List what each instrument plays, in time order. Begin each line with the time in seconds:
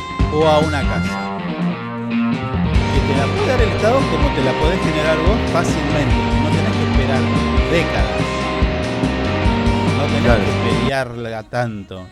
Already playing: lead electric guitar C5
0.10 muted picked electric bass stroke, muted overdriven electric guitar stroke
0.19 picked electric bass G1, overdriven electric guitar G2, kick, snare, ride
0.24 lead electric guitar C5
0.30 picked electric bass F1, overdriven electric guitar F2
0.41 picked electric bass F1, overdriven electric guitar F2, lead electric guitar F5, ride
0.61 picked electric bass F1, overdriven electric guitar F2, snare, ride, tambourine
0.82 picked electric bass G1, overdriven electric guitar G2, kick, ride
0.86 lead electric guitar F5
0.95 picked electric bass F1, overdriven electric guitar F2
1.05 overdriven electric guitar G2
1.39 overdriven electric guitar F2
1.48 overdriven electric guitar D#3
1.58 overdriven electric guitar F2
1.69 overdriven electric guitar A#2
2.11 overdriven electric guitar A#2
2.32 overdriven electric guitar C3, snare
2.43 high tom
2.53 overdriven electric guitar F2, mid tom
2.64 overdriven electric guitar D#3, floor tom
2.72 picked electric bass G1, overdriven electric guitar G2 D3 G3 A#3 D4, lead electric guitar A#4, kick, crash, tambourine
2.94 picked electric bass G1, kick, ride, tambourine
3.15 picked electric bass G1, overdriven electric guitar G2 D3 G3 A#3 D4, lead electric guitar D5, snare, ride, tambourine
3.36 picked electric bass G1, overdriven electric guitar G2 D3 G3 A#3 D4, ride, tambourine
3.56 picked electric bass G1, overdriven electric guitar G2 D3 G3 A#3 D4, lead electric guitar D5, kick, ride
3.78 picked electric bass G1, ride, tambourine
3.91 lead electric guitar C5
3.99 picked electric bass B1, overdriven electric guitar G2 D3 G3 A#3 D4, snare, ride, tambourine
4.19 picked electric bass C2, overdriven electric guitar C3 G3 C4 D#4, kick, ride, tambourine
4.23 lead electric guitar A#4
4.39 picked electric bass C2, overdriven electric guitar C3 G3 C4 D#4, ride, tambourine
4.61 picked electric bass C2, kick, ride, tambourine
4.75 lead electric guitar C5
4.82 picked electric bass C2, overdriven electric guitar C3 G3 C4 D#4, snare, ride, tambourine
4.87 lead electric guitar C5
5.03 overdriven electric guitar C3 G3 C4 D#4, ride, tambourine
5.25 picked electric bass D#2, overdriven electric guitar C3 G3 C4 D#4, kick, ride
5.47 picked electric bass A#2, ride, tambourine
5.67 picked electric bass C2, overdriven electric guitar C3 G3 C4 D#4, snare, ride, tambourine
5.89 picked electric bass A#1, overdriven electric guitar C3 G3 C4 D#4, ride, tambourine
6.09 picked electric bass G1, overdriven electric guitar G2 D3 G3 A#3 D4, lead electric guitar A#4, kick, ride, tambourine
6.30 picked electric bass G1, kick, ride, tambourine
6.52 picked electric bass G1, overdriven electric guitar G2 D3 G3 A#3 D4, lead electric guitar D5, snare, ride, tambourine
6.71 picked electric bass G1, overdriven electric guitar G2 D3 G3 A#3 D4, ride, tambourine
6.91 picked electric bass G1, overdriven electric guitar G2 D3 G3 A#3 D4, kick, ride
6.96 lead electric guitar D5
7.15 picked electric bass G1, ride, tambourine
7.26 lead electric guitar C5
7.34 picked electric bass D2, overdriven electric guitar G2 D3 G3 A#3 D4, snare, ride, tambourine
7.54 picked electric bass C2, overdriven electric guitar C3 G3 C4 D#4, kick, ride, tambourine
7.59 lead electric guitar D5
7.75 picked electric bass C2, overdriven electric guitar C3 G3 C4 D#4, ride, tambourine
7.99 picked electric bass C2, kick, ride, tambourine
8.11 lead electric guitar D#5
8.18 picked electric bass C2, overdriven electric guitar C3 G3 C4 D#4, lead electric guitar C5, snare, ride, tambourine
8.40 overdriven electric guitar C3 G3 C4 D#4, ride, tambourine
8.60 picked electric bass D#2, overdriven electric guitar C3 G3 C4 D#4, kick, ride
8.83 picked electric bass A#2, ride, tambourine
9.03 picked electric bass C2, overdriven electric guitar C3 G3 C4 D#4, snare, ride, tambourine
9.24 picked electric bass F#1, overdriven electric guitar C3 G3 C4 D#4, ride, tambourine
9.43 picked electric bass G1, overdriven electric guitar G2 D3 G3 A#3, lead electric guitar A#4, kick, tambourine, crash
9.47 overdriven electric guitar D4
9.66 picked electric bass G1, kick, ride, tambourine
9.86 picked electric bass G1, overdriven electric guitar G2 D3 G3 A#3, lead electric guitar D5, snare, ride, tambourine
9.91 overdriven electric guitar D4
10.07 picked electric bass G1, overdriven electric guitar G2 D3 G3 A#3 D4, ride, tambourine
10.25 overdriven electric guitar G2 D3 G3 A#3, lead electric guitar D5, kick
10.29 picked electric bass G1, overdriven electric guitar D4, ride
10.50 picked electric bass G1, ride, tambourine
10.59 lead electric guitar C5
10.70 picked electric bass B1, overdriven electric guitar G2 D3 G3 A#3 D4, snare, ride, tambourine